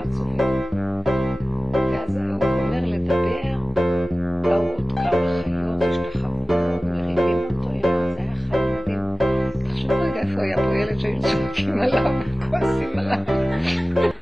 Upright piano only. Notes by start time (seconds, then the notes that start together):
0.39 E4 G4 C5
1.06 E4 G4 C5
1.73 E4 G4 C5
2.41 E4 G4 C5
3.09 F4 A4 C5
3.76 F4 A4 C5
4.44 F4 A4 D5
4.97 G5
5.05 F5
5.12 F4 A4 C5 D5
5.81 F4 A4 C5
6.49 F4 A4 D5
7.17 F4 A4 C5
7.83 F4 A4 C5
8.52 E4 G4 C5
9.20 E4 G4 C5
9.89 E4 G4 C5
10.57 E4 G4 C5
11.24 E4 G4 C5
11.92 E4 G4 C5
12.61 E4 G4 A#4
13.28 E4 G4 D5
13.95 F4 A4 C5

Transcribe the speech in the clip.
עצובים. ואז הוא גומר לדבר, באו עוד כמה חיות, השתחוו לו, מרימים אותו, היא אומרת, זה היה חלום מדהים. תחשבו רגע איפה היה פה ילד שהיו צועקים עליו, כועסים עליו.